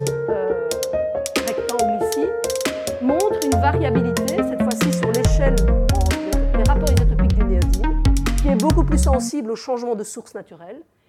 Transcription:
0.07 grand piano A#4, closed hi-hat
0.28 grand piano A4
0.50 grand piano A#4
0.71 grand piano C5, closed hi-hat
0.83 closed hi-hat
0.93 grand piano D#5
1.15 grand piano C#5
1.26 closed hi-hat
1.36 grand piano C5, snare, clap, closed hi-hat
1.48 closed hi-hat
1.58 grand piano A#4
1.69 closed hi-hat
1.79 grand piano F5, closed hi-hat
2.01 grand piano A4
2.12 closed hi-hat
2.22 grand piano A#4
2.44 grand piano C5, closed hi-hat
2.50 closed hi-hat
2.56 closed hi-hat
2.61 closed hi-hat
2.66 grand piano D#5, snare, clap, closed hi-hat
2.87 grand piano C#5, closed hi-hat
3.09 grand piano C5
3.20 closed hi-hat
3.30 grand piano A4
3.42 closed hi-hat
3.52 synth pluck F2, grand piano F5, closed hi-hat
3.73 synth pluck C3, grand piano A4
3.95 synth pluck F3, grand piano A#4
4.17 synth pluck A3, grand piano C5, cross-stick, closed hi-hat
4.28 closed hi-hat
4.38 synth pluck C4, grand piano D#5
4.60 synth pluck A3, grand piano C#5
4.71 closed hi-hat
4.81 synth pluck F3, grand piano C5, snare, clap, closed hi-hat
4.93 closed hi-hat
5.03 synth pluck C3, grand piano A4, cross-stick
5.14 closed hi-hat
5.25 808-style bass D#1, synth pluck D#3, grand piano D#5, kick, closed hi-hat
5.46 synth pluck F#3, grand piano A#4
5.58 808-style bass A#1, closed hi-hat
5.68 synth pluck A#3, grand piano C5
5.74 808-style bass D#1
5.89 808-style bass D#2, synth pluck C#4, grand piano C#5, kick, closed hi-hat
5.95 closed hi-hat
6.01 closed hi-hat
6.06 closed hi-hat
6.11 synth pluck D#4, grand piano D#5, snare, clap, closed hi-hat
6.32 808-style bass D#1, synth pluck C#4, grand piano C#5, closed hi-hat
6.54 synth pluck A#3, grand piano C5
6.66 808-style bass F#1, kick, closed hi-hat
6.76 synth pluck F#3, grand piano A#4
6.87 808-style bass F#2, closed hi-hat
6.97 808-style bass D#1, synth pluck D#3, kick, closed hi-hat
7.19 808-style bass D#2, synth pluck F#3
7.30 808-style bass D#1, kick
7.40 synth pluck A#3
7.52 808-style bass D#2
7.62 808-style bass D#1, synth pluck C#4, kick, closed hi-hat
7.74 closed hi-hat
7.84 synth pluck D#4
8.05 808-style bass F#1, synth pluck C#4, kick
8.17 closed hi-hat
8.27 synth pluck A#3, snare, clap, closed hi-hat
8.38 closed hi-hat
8.48 synth pluck F#3
8.60 closed hi-hat
8.70 808-style bass F#1, synth pluck C#3, kick, closed hi-hat
8.92 808-style bass C#2, synth pluck F#3
9.03 closed hi-hat
9.13 synth pluck A#3

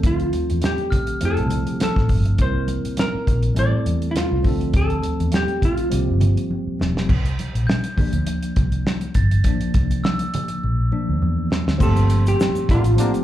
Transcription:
Already playing: tine electric piano F3 A3 C4 D4 A4
0.03 fingered electric bass D2, hollow-body jazz guitar F4, kick, closed hi-hat, muted conga
0.20 closed hi-hat
0.33 closed hi-hat, muted conga
0.50 fingered electric bass E2, closed hi-hat
0.62 hollow-body jazz guitar G4, snare, closed hi-hat, high conga
0.78 closed hi-hat
0.91 glockenspiel F6, kick, closed hi-hat, low conga
1.07 closed hi-hat
1.21 fingered electric bass F2, tine electric piano F3 A3 C4 E4 G#4, closed hi-hat, muted conga
1.25 hollow-body jazz guitar A4
1.31 tine electric piano A4
1.37 fingered electric bass C2, closed hi-hat
1.50 closed hi-hat, muted conga, low conga
1.67 hollow-body jazz guitar G4, closed hi-hat
1.80 hollow-body jazz guitar A4, snare, closed hi-hat, high conga
1.96 fingered electric bass A1, kick, snare
2.08 fingered electric bass G1, kick, open hi-hat, high conga
2.25 closed hi-hat
2.38 fingered electric bass C2, tine electric piano G3 A#3 C4 E4 A#4, hollow-body jazz guitar C5, kick, closed hi-hat, muted conga
2.68 closed hi-hat, muted conga
2.85 muted fingered electric bass stroke, closed hi-hat
2.97 hollow-body jazz guitar A#4, snare, closed hi-hat, high conga
3.15 muted fingered electric bass stroke
3.27 fingered electric bass A#1, kick, closed hi-hat, low conga
3.43 closed hi-hat
3.55 fingered electric bass A1, tine electric piano G3 A3 C4 E4 A4, closed hi-hat, muted conga
3.59 hollow-body jazz guitar D5
3.73 muted fingered electric bass stroke
3.86 fingered electric bass E2, closed hi-hat, muted conga
4.02 closed hi-hat
4.11 hollow-body jazz guitar E4
4.15 hollow-body jazz guitar F4, snare, closed hi-hat, high conga
4.31 fingered electric bass C2
4.43 fingered electric bass D2, tine electric piano F3 A3 C4 D4, kick, open hi-hat, high conga
4.47 tine electric piano A4
4.61 closed hi-hat
4.73 fingered electric bass D2, hollow-body jazz guitar A4, kick, closed hi-hat
4.90 closed hi-hat
5.02 closed hi-hat, muted conga
5.20 fingered electric bass E2, closed hi-hat
5.32 hollow-body jazz guitar G4, snare, closed hi-hat, high conga
5.48 closed hi-hat
5.62 hollow-body jazz guitar F4, kick, closed hi-hat, low conga
5.77 closed hi-hat
5.90 fingered electric bass C2, tine electric piano F3 G3 A#3 C4 G4, closed hi-hat, muted conga
6.09 fingered electric bass G1
6.21 closed hi-hat, muted conga, low conga
6.37 closed hi-hat
6.51 high conga
6.67 muted fingered electric bass stroke
6.79 fingered electric bass E1, snare, high conga
6.97 snare
7.09 fingered electric bass C2, kick, crash, muted conga
7.26 closed hi-hat
7.39 closed hi-hat, muted conga
7.55 fingered electric bass A#1, closed hi-hat
7.67 glockenspiel G6, snare, high conga
7.84 closed hi-hat
7.97 tine electric piano F3 A#3 D4, muted fingered electric bass stroke, kick, open hi-hat, low conga
8.13 fingered electric bass D2, closed hi-hat
8.27 closed hi-hat, muted conga
8.43 closed hi-hat
8.56 fingered electric bass C2, kick, closed hi-hat, muted conga, low conga
8.72 closed hi-hat
8.86 snare, high conga
9.01 closed hi-hat
9.14 fingered electric bass G1, glockenspiel A6, kick, closed hi-hat, high conga
9.31 closed hi-hat
9.44 tine electric piano F3 A#3 D4, kick, closed hi-hat, muted conga
9.61 closed hi-hat
9.74 fingered electric bass C2, kick, closed hi-hat, muted conga
9.91 closed hi-hat
10.04 glockenspiel E6, snare, high conga
10.19 closed hi-hat
10.34 closed hi-hat, low conga
10.48 closed hi-hat
10.63 fingered electric bass A#1, muted conga
10.92 tine electric piano F3 A#3 D4, muted conga
11.09 fingered electric bass D2
11.22 fingered electric bass E2, high conga
11.50 snare, high conga
11.67 fingered electric bass D2, snare
11.78 fingered electric bass G1, tine electric piano F3 A3 A#3 C4 G4, glockenspiel C6, kick, crash, shaker
11.83 hollow-body jazz guitar A4
11.96 closed hi-hat, shaker
12.10 closed hi-hat, muted conga, shaker
12.26 hollow-body jazz guitar G4, closed hi-hat, shaker
12.40 snare, high conga, shaker
12.55 muted fingered electric bass stroke, closed hi-hat, shaker
12.69 fingered electric bass A1, trombone section D3 A#3 D4, hollow-body jazz guitar F4, kick, closed hi-hat, low conga
12.84 closed hi-hat, shaker
12.96 trombone section D3 A#3 D4, tine electric piano F3 A3 A#3 C4 G4, closed hi-hat, muted conga, shaker
13.14 closed hi-hat, shaker

